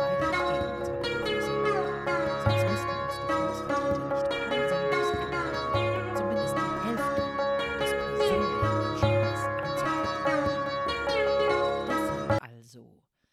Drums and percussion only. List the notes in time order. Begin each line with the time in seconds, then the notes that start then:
0.20 tabla ke
0.30 tabla te
0.40 tabla na
0.61 tabla ke
0.81 tabla na
1.01 tabla te
1.22 tabla na
1.43 tabla na
1.64 tabla na
1.85 tabla te
2.06 tabla na
2.26 tabla ke
2.46 tabla na, tabla ge
2.68 tabla te
2.88 tabla na
3.08 tabla na
3.29 tabla na
3.50 tabla te
3.70 tabla na
3.91 tabla ke
4.11 tabla na
4.31 tabla te
4.51 tabla na
4.72 tabla na
4.92 tabla te
5.04 tabla te
5.14 tabla ke
5.23 tabla te
5.33 tabla na
5.54 tabla ke
5.74 tabla na, tabla ge
5.96 tabla te
6.15 tabla na
6.36 tabla na
6.57 tabla na
6.77 tabla te
6.97 tabla na
7.18 tabla ke
7.39 tabla na
7.59 tabla te
7.81 tabla na
8.00 tabla na
8.20 tabla na
8.42 tabla te
8.62 tabla na, tabla ge
8.82 tabla te
9.03 tabla na, tabla ge
9.23 tabla te
9.44 tabla na
9.63 tabla na
9.84 tabla na
10.04 tabla ke
10.15 tabla te
10.25 tabla na
10.46 tabla ke
10.66 tabla na
10.86 tabla te
11.07 tabla na
11.27 tabla na
11.48 tabla na
11.69 tabla te
11.88 tabla na
12.09 tabla ke
12.30 tabla na, tabla ge